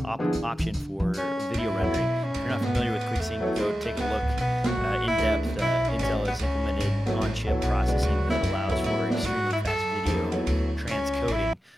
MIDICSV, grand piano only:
0, 0, Header, 1, 2, 480
1, 0, Start_track
1, 0, Key_signature, 3, "major"
1, 0, Tempo, 405132
1, 1826, Time_signature, 4, 2, 24, 8
1, 13664, End_track
2, 0, Start_track
2, 0, Title_t, "Grand piano"
2, 0, Program_c, 0, 0
2, 222, Note_on_c, 0, 53, 70
2, 229, Note_on_c, 0, 59, 69
2, 235, Note_on_c, 0, 62, 70
2, 240, Note_on_c, 0, 64, 69
2, 244, Note_on_c, 0, 68, 86
2, 377, Note_off_c, 0, 53, 0
2, 381, Note_off_c, 0, 59, 0
2, 383, Note_off_c, 0, 62, 0
2, 386, Note_off_c, 0, 64, 0
2, 388, Note_off_c, 0, 68, 0
2, 2124, Note_on_c, 0, 54, 65
2, 2125, Note_on_c, 0, 59, 60
2, 2133, Note_on_c, 0, 64, 61
2, 2138, Note_on_c, 0, 69, 59
2, 2150, Note_on_c, 0, 73, 73
2, 2282, Note_off_c, 0, 54, 0
2, 2283, Note_off_c, 0, 59, 0
2, 2287, Note_off_c, 0, 64, 0
2, 2289, Note_off_c, 0, 69, 0
2, 2295, Note_off_c, 0, 73, 0
2, 4034, Note_on_c, 0, 54, 75
2, 4040, Note_on_c, 0, 59, 64
2, 4047, Note_on_c, 0, 64, 69
2, 4054, Note_on_c, 0, 69, 67
2, 4059, Note_on_c, 0, 73, 81
2, 4195, Note_off_c, 0, 54, 0
2, 4198, Note_off_c, 0, 59, 0
2, 4202, Note_off_c, 0, 64, 0
2, 4205, Note_off_c, 0, 69, 0
2, 4208, Note_off_c, 0, 73, 0
2, 6133, Note_on_c, 0, 52, 56
2, 6136, Note_on_c, 0, 57, 53
2, 6138, Note_on_c, 0, 62, 53
2, 6144, Note_on_c, 0, 68, 55
2, 6149, Note_on_c, 0, 71, 65
2, 6414, Note_off_c, 0, 52, 0
2, 6416, Note_off_c, 0, 57, 0
2, 6417, Note_off_c, 0, 62, 0
2, 6420, Note_off_c, 0, 68, 0
2, 6422, Note_off_c, 0, 71, 0
2, 7096, Note_on_c, 0, 56, 50
2, 7101, Note_on_c, 0, 61, 42
2, 7108, Note_on_c, 0, 66, 45
2, 7111, Note_on_c, 0, 71, 43
2, 7123, Note_on_c, 0, 74, 50
2, 7377, Note_off_c, 0, 56, 0
2, 7379, Note_off_c, 0, 61, 0
2, 7383, Note_off_c, 0, 66, 0
2, 7384, Note_off_c, 0, 71, 0
2, 7390, Note_off_c, 0, 74, 0
2, 8363, Note_on_c, 0, 54, 64
2, 8371, Note_on_c, 0, 59, 55
2, 8377, Note_on_c, 0, 64, 60
2, 8382, Note_on_c, 0, 69, 55
2, 8389, Note_on_c, 0, 73, 71
2, 8523, Note_off_c, 0, 54, 0
2, 8527, Note_off_c, 0, 59, 0
2, 8530, Note_off_c, 0, 64, 0
2, 8533, Note_off_c, 0, 69, 0
2, 8536, Note_off_c, 0, 73, 0
2, 8847, Note_on_c, 0, 59, 61
2, 8848, Note_on_c, 0, 54, 66
2, 8858, Note_on_c, 0, 64, 60
2, 8862, Note_on_c, 0, 69, 62
2, 8870, Note_on_c, 0, 73, 74
2, 9301, Note_off_c, 0, 54, 0
2, 9301, Note_off_c, 0, 59, 0
2, 9306, Note_off_c, 0, 64, 0
2, 9309, Note_off_c, 0, 69, 0
2, 9312, Note_off_c, 0, 73, 0
2, 9332, Note_on_c, 0, 56, 69
2, 9333, Note_on_c, 0, 49, 63
2, 9337, Note_on_c, 0, 66, 61
2, 9344, Note_on_c, 0, 71, 60
2, 9352, Note_on_c, 0, 74, 78
2, 9953, Note_off_c, 0, 49, 0
2, 9953, Note_off_c, 0, 56, 0
2, 9955, Note_off_c, 0, 66, 0
2, 9959, Note_off_c, 0, 71, 0
2, 9963, Note_off_c, 0, 74, 0
2, 10288, Note_on_c, 0, 54, 75
2, 10294, Note_on_c, 0, 59, 64
2, 10294, Note_on_c, 0, 64, 66
2, 10301, Note_on_c, 0, 69, 63
2, 10311, Note_on_c, 0, 73, 80
2, 10912, Note_off_c, 0, 54, 0
2, 10916, Note_off_c, 0, 59, 0
2, 10916, Note_off_c, 0, 64, 0
2, 10919, Note_off_c, 0, 69, 0
2, 10924, Note_off_c, 0, 73, 0
2, 11909, Note_on_c, 0, 53, 58
2, 11917, Note_on_c, 0, 58, 57
2, 11919, Note_on_c, 0, 68, 55
2, 11920, Note_on_c, 0, 63, 56
2, 11934, Note_on_c, 0, 72, 66
2, 12190, Note_off_c, 0, 53, 0
2, 12195, Note_off_c, 0, 58, 0
2, 12195, Note_off_c, 0, 68, 0
2, 12196, Note_off_c, 0, 63, 0
2, 12203, Note_off_c, 0, 72, 0
2, 12216, Note_on_c, 0, 54, 62
2, 12228, Note_on_c, 0, 59, 62
2, 12232, Note_on_c, 0, 64, 58
2, 12232, Note_on_c, 0, 69, 59
2, 12243, Note_on_c, 0, 73, 73
2, 12640, Note_off_c, 0, 54, 0
2, 12646, Note_off_c, 0, 59, 0
2, 12648, Note_off_c, 0, 64, 0
2, 12648, Note_off_c, 0, 69, 0
2, 12654, Note_off_c, 0, 73, 0
2, 13664, End_track
0, 0, End_of_file